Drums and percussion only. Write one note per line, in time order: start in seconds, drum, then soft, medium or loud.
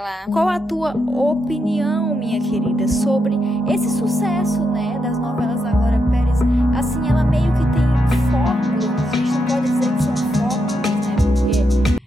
0.27 shaker soft
0.45 shaker soft
0.61 shaker medium
0.79 shaker soft
0.94 cross-stick medium
0.94 shaker medium
1.29 shaker medium
1.47 shaker soft
1.63 shaker medium
1.82 shaker soft
1.97 shaker medium
2.17 shaker soft
2.32 shaker soft
2.51 shaker soft
2.65 cross-stick medium
2.65 shaker medium
2.83 shaker soft
3.00 shaker soft
3.19 shaker soft
3.35 shaker medium
3.52 shaker soft
3.68 cross-stick medium
3.68 shaker soft
4.02 shaker medium
4.19 shaker soft
4.38 shaker soft
4.55 shaker soft
4.71 shaker medium
4.89 shaker soft
5.06 shaker medium
5.23 shaker soft
5.38 cross-stick medium
5.38 shaker medium
5.57 shaker soft
5.74 shaker medium
5.91 shaker soft
6.08 shaker medium
6.25 shaker soft
6.41 cross-stick medium
6.41 shaker medium
6.75 shaker medium
6.94 shaker soft
7.10 shaker medium
7.27 low conga medium
7.27 shaker soft
7.44 shaker medium
7.61 low conga medium
7.61 shaker soft
7.78 shaker medium
7.96 shaker soft
8.11 cross-stick medium
8.11 shaker medium
8.29 shaker soft
8.46 shaker soft
8.63 shaker soft
8.81 shaker medium
8.98 low conga medium
8.98 shaker soft
9.13 cross-stick medium
9.13 shaker medium
9.32 shaker soft
9.49 shaker medium
9.66 shaker soft
9.82 shaker medium
9.99 low conga medium
9.99 shaker soft
10.15 high conga medium
10.15 shaker medium
10.34 low conga medium
10.34 shaker soft
10.50 shaker medium
10.69 shaker soft
10.84 cross-stick medium
10.84 shaker medium
11.02 shaker soft
11.18 kick loud
11.18 shaker medium
11.36 shaker soft
11.52 high conga medium
11.52 shaker medium
11.70 shaker soft
11.85 kick medium
11.85 cross-stick medium
11.85 shaker medium